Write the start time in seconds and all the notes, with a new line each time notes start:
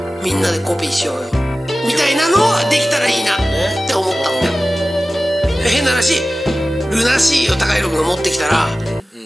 Already playing: F2 B3 F4 G4 F5
0.00 A4 B4 D5
0.30 G2 F3 B3 D4 F4 A4 B4 F5
0.66 F4 A4 B4 F5 G5
1.00 F4 A4 B4 D5 F5
1.32 C3 G3 A#3 C4 E4 G4 A#4 D5 E5, kick, closed hi-hat
1.67 E4 G4 A#4 D5, closed hi-hat
2.02 E4 G4 A#4 C5 D5, closed hi-hat
2.35 A#2 C3 G3 A#3 E4 G4 A#4 D5, snare, closed hi-hat
2.69 E4 G4 A#4 D5, closed hi-hat
3.04 E4 G4 A#4 D5 G5, snare, closed hi-hat
3.38 G2 E4 G4 A#4 D5, kick, closed hi-hat
3.42 E5
3.71 E4 G4 A#4 D5, closed hi-hat
3.77 G5
4.06 E4 G4 A#4 D5, closed hi-hat
4.11 E5
4.39 F2 C3 G3 A#3 E4 G4 A#4 D5, closed hi-hat
4.43 D5, snare
4.73 E4 G4 A#4 D5, closed hi-hat
5.08 E4 G4 A#4 D5, closed hi-hat
5.14 D5
5.42 E2 E4 G4 A#4 C5 D5, kick, closed hi-hat
5.46 C5 E5
5.77 E4 G4 A#4 C5, closed hi-hat
6.12 E4 G4 A#4 D5, closed hi-hat
6.46 D2 C3 G3 A#3 E4 G4 A#4 D5, snare, closed hi-hat
6.79 E4 G4 A#4 D5, closed hi-hat
6.84 G4
7.14 E4 G4 A#4 D5, snare, closed hi-hat
7.48 C2 E4 G4 A#4 C5, kick, closed hi-hat
7.83 E4 G4 A#4 D5, closed hi-hat
8.16 E4 G4 A#4 C5, closed hi-hat
8.50 A1 C3 G3 A#3 E4 G4 A#4 D5, snare, closed hi-hat
8.86 E4 G4 A#4 D5, closed hi-hat